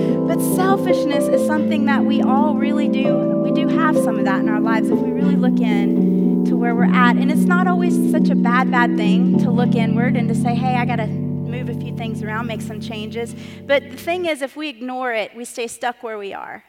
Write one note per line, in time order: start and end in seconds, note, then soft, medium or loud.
0.00 1.35 G2 medium
0.00 1.35 E3 soft
0.00 0.51 G3 medium
0.00 0.09 C4 soft
0.00 0.30 E4 medium
0.00 1.35 A4 medium
0.00 0.90 B4 medium
0.09 0.41 C4 medium
0.30 0.62 E4 soft
0.51 0.83 G3 soft
0.70 1.03 C4 medium
0.90 1.24 E4 soft
0.90 1.11 C5 medium
1.12 1.33 G3 medium
1.12 1.33 D5 medium
1.33 3.02 A2 medium
1.33 3.05 C5 loud
1.55 1.88 G3 soft
1.76 2.09 C4 soft
1.97 2.31 E4 soft
2.18 2.52 G3 soft
2.40 2.75 C4 soft
2.62 2.96 E4 soft
2.83 3.18 G3 soft
3.05 3.41 E3 soft
3.05 3.96 D5 medium
3.28 3.64 G3 soft
3.50 3.87 C4 soft
3.73 4.10 E4 soft
3.96 4.34 G3 soft
3.96 4.94 C5 medium
4.20 4.59 C4 soft
4.44 4.84 E4 soft
4.68 4.93 G3 soft
4.92 6.99 E2 soft
4.92 5.96 A4 medium
5.18 5.60 F#3 soft
5.44 5.86 B3 soft
5.70 6.13 E4 soft
5.96 6.39 F#3 soft
5.96 8.15 G4 medium
6.23 6.66 B3 soft
6.51 6.94 E4 soft
6.78 7.21 F#3 soft
7.04 7.48 B2 soft
7.32 7.76 F#3 soft
7.60 8.05 B3 soft
7.88 8.33 E4 soft
8.17 8.63 F#3 soft
8.45 8.92 B3 soft
8.75 9.21 E4 soft
9.04 9.32 F#3 soft
9.33 13.24 G1 soft
9.33 13.24 D2 soft
9.33 13.24 F#3 soft
9.33 13.25 B3 soft
9.33 13.25 D4 soft
9.33 13.25 F#4 soft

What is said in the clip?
But selfishness is something that we all really do. We do have some of that in our lives if we really look in to where we're at. And it's not always such a bad, bad thing to look inward and to say, hey, I got to move a few things around, make some changes. But the thing is, if we ignore it, we stay stuck where we are.